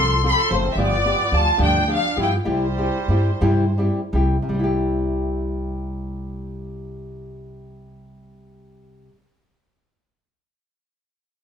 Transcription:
Already playing: upright bass C2, nylon-string guitar F3 C4 F4 A4, trumpet A4, violin section C6
0.23 nylon-string guitar F3 C4 F4 A4, trumpet A4, violin section C6
0.28 trumpet G4, violin section B5
0.36 trumpet A4, violin section C6
0.50 upright bass F#1, nylon-string guitar F3 C4 F4 A4, trumpet A3, violin section C5
0.66 trumpet C4
0.72 upright bass G1, violin section E5
0.77 nylon-string guitar G2 D3 F3 B3 F4 G4, trumpet B3, violin section D5
1.05 nylon-string guitar F3 B3 F4 G4
1.31 upright bass D2, nylon-string guitar F3 B3 F4 G4
1.35 trumpet F4, violin section A5
1.57 upright bass D2, nylon-string guitar G2 D3 F3 B3 F4 G4, trumpet D4
1.62 violin section G5
1.87 nylon-string guitar F3 B3 F4 G4, trumpet D4
1.93 violin section F5
2.16 upright bass G2, nylon-string guitar F3 B3 F4 G4, trumpet E4
2.23 violin section G5
2.45 upright bass C2, nylon-string guitar C3 G3 C4 E4 G4, trumpet G3
2.50 violin section C5
2.77 nylon-string guitar G3 C4 E4 G4
3.08 upright bass G2, nylon-string guitar G3 C4 E4 G4
3.41 upright bass G2, nylon-string guitar C3 G3 C4 E4 G4
3.78 nylon-string guitar G3 C4 E4 G4
4.13 upright bass C2, nylon-string guitar G3 C4 E4 G4
4.42 nylon-string guitar C3
4.49 upright bass C2, nylon-string guitar G3
4.54 nylon-string guitar C4
4.59 nylon-string guitar E4
4.64 nylon-string guitar G4

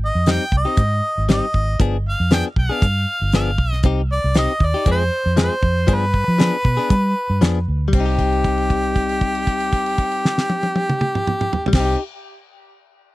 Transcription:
0.05 harmonica D#5
0.15 fingered electric bass F2
0.26 clean electric guitar G3 C4 D#4 G4, snare, closed hi-hat
0.31 harmonica G5
0.52 fingered electric bass C2, kick
0.57 harmonica D#5
0.65 clean electric guitar C4 D#4 G4
0.77 fingered electric bass G#2, kick, closed hi-hat
1.18 fingered electric bass G#1
1.29 clean electric guitar G3 C4 D#4 G4, harmonica D#5, snare, closed hi-hat
1.54 fingered electric bass G#1, kick
1.79 fingered electric bass G1, clean electric guitar F3 B3 D4 G#4, kick, closed hi-hat
2.09 harmonica F5
2.20 fingered electric bass F2
2.31 clean electric guitar F3 B3 D4 G#4, harmonica G5, snare, closed hi-hat
2.56 fingered electric bass B1, harmonica F5, kick
2.69 clean electric guitar B3 D4 G#4
2.82 fingered electric bass G2, kick, closed hi-hat
3.22 fingered electric bass G1
3.32 clean electric guitar F3 B3 D4 G#4, harmonica F5, snare, closed hi-hat
3.58 fingered electric bass B1, kick
3.73 snare
3.83 fingered electric bass C2, clean electric guitar C4 D#4 G4, kick, closed hi-hat
4.12 harmonica D5
4.24 fingered electric bass C2
4.34 clean electric guitar C4 D#4 G4, harmonica D#5, snare, closed hi-hat
4.60 fingered electric bass D#2, kick
4.65 harmonica D5
4.74 clean electric guitar D#4 G4
4.86 fingered electric bass F2, clean electric guitar F3 G#3 C4 G#4, kick, closed hi-hat
4.91 harmonica C5
5.26 fingered electric bass F2
5.37 clean electric guitar F3 G#3 C4 G#4, snare, closed hi-hat
5.42 harmonica C5
5.63 fingered electric bass F2, kick
5.87 fingered electric bass G2, clean electric guitar F3 B3 D4 G#4, kick, closed hi-hat
5.94 harmonica B4
6.14 kick
6.28 fingered electric bass F3
6.38 clean electric guitar F3 B3 D4 G#4, snare, closed hi-hat
6.65 fingered electric bass B2, kick
6.77 clean electric guitar B3 D4 G#4
6.90 fingered electric bass G3, kick, closed hi-hat
7.30 fingered electric bass G2
7.41 fingered electric bass F2, clean electric guitar F3 B3 D4 G#4, snare, closed hi-hat
7.68 fingered electric bass D2
7.88 clean electric guitar G3
7.93 fingered electric bass C2, clean electric guitar C4, harmonica G4, kick, crash
8.00 clean electric guitar D#4
8.06 clean electric guitar G4
8.19 kick, crash
8.32 crash
8.44 kick, crash
8.58 crash
8.70 kick, crash
8.83 crash
8.96 kick, crash
9.09 crash
9.21 kick, crash
9.35 crash
9.47 kick, crash
9.60 crash
9.72 kick, crash
9.86 crash
9.98 kick, crash
10.12 crash
10.25 snare
10.38 snare
10.50 high tom
10.63 high tom
10.76 high tom
10.89 mid tom
11.01 mid tom
11.15 mid tom
11.27 mid tom
11.41 mid tom
11.53 floor tom
11.66 clean electric guitar G3, floor tom
11.73 fingered electric bass C2, clean electric guitar C4, harmonica G4, kick, snare, crash
11.80 clean electric guitar D#4
11.85 clean electric guitar G4

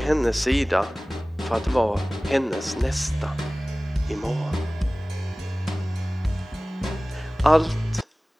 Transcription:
Already playing: upright bass A1
0.23 closed hi-hat
0.51 upright bass E2, kick, snare
0.82 snare
0.96 snare
1.08 upright bass E2, snare
1.39 snare
1.54 snare
1.67 upright bass F#2, kick, snare
1.94 upright bass F#2, snare
2.11 snare
2.22 upright bass E2, snare
2.52 snare
2.67 snare
2.80 upright bass D2, kick, crash
3.07 upright bass D2, ride
3.38 snare, ride
3.67 ride
3.95 kick, ride
4.23 upright bass D3, ride
4.51 upright bass E2, snare, ride
4.81 upright bass F#2, kick, ride
5.09 ride
5.37 upright bass F#2, ride
5.67 snare, ride
5.95 ride
6.25 kick, ride
6.52 upright bass F#3, ride
6.81 upright bass B1, snare, ride
7.11 ride
7.39 upright bass A1, kick, ride
7.66 upright bass A1, ride
7.97 ride

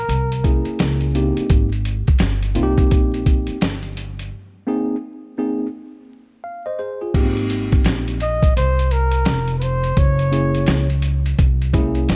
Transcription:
Already playing: flugelhorn A#4
0.09 upright bass C2, closed hi-hat
0.32 closed hi-hat
0.44 tine electric piano A#3 C#4 E4 G#4, kick, closed hi-hat
0.65 muted upright bass stroke, closed hi-hat
0.79 upright bass C#2, snare, closed hi-hat
1.01 closed hi-hat
1.15 tine electric piano A#3 C4 D#4 G4, closed hi-hat
1.37 muted upright bass stroke, closed hi-hat
1.50 upright bass G#1, kick, closed hi-hat
1.72 closed hi-hat
1.85 closed hi-hat
2.07 muted upright bass stroke, kick, closed hi-hat
2.19 upright bass G1, snare, closed hi-hat
2.43 closed hi-hat
2.55 upright bass C2, tine electric piano A#3 C4 D#4 F4, closed hi-hat
2.63 tine electric piano G4
2.78 kick, closed hi-hat
2.91 upright bass A#1, kick, closed hi-hat
3.14 closed hi-hat
3.26 kick, closed hi-hat
3.47 muted upright bass stroke, closed hi-hat
3.61 upright bass G1, snare, closed hi-hat
3.83 closed hi-hat
3.97 closed hi-hat
4.19 closed hi-hat
4.67 tine electric piano A#3 C4 D#4 G#4
5.38 tine electric piano A#3 C4 D#4 G#4
6.44 tine electric piano F5
6.66 tine electric piano C5 D#5
6.79 tine electric piano G#4 C5
7.01 tine electric piano F4 G#4
7.14 upright bass G#1, tine electric piano A#3 B3 D#4 G4, kick, closed hi-hat, crash
7.21 tine electric piano C4
7.37 closed hi-hat
7.50 closed hi-hat
7.72 kick, closed hi-hat
7.84 upright bass A#1, snare, closed hi-hat
8.08 closed hi-hat
8.20 flugelhorn D#5, closed hi-hat
8.42 kick, closed hi-hat
8.57 upright bass C2, flugelhorn C5, closed hi-hat
8.79 closed hi-hat
8.91 flugelhorn A#4, closed hi-hat
9.12 closed hi-hat
9.25 upright bass F1, snare, closed hi-hat
9.48 closed hi-hat
9.58 flugelhorn B4, closed hi-hat
9.63 flugelhorn C5
9.84 closed hi-hat
9.97 upright bass F#1, flugelhorn C#5, kick, closed hi-hat
10.19 closed hi-hat
10.31 tine electric piano A#3 C#4 E4 G#4, closed hi-hat
10.55 closed hi-hat
10.66 upright bass C#2, snare, closed hi-hat
10.90 closed hi-hat
11.02 closed hi-hat
11.26 closed hi-hat
11.39 upright bass C2, kick, closed hi-hat
11.62 closed hi-hat
11.73 tine electric piano G#3 C#4 E4 G#4, kick, closed hi-hat
11.80 tine electric piano A#3
11.95 closed hi-hat
12.09 upright bass G1, snare, closed hi-hat

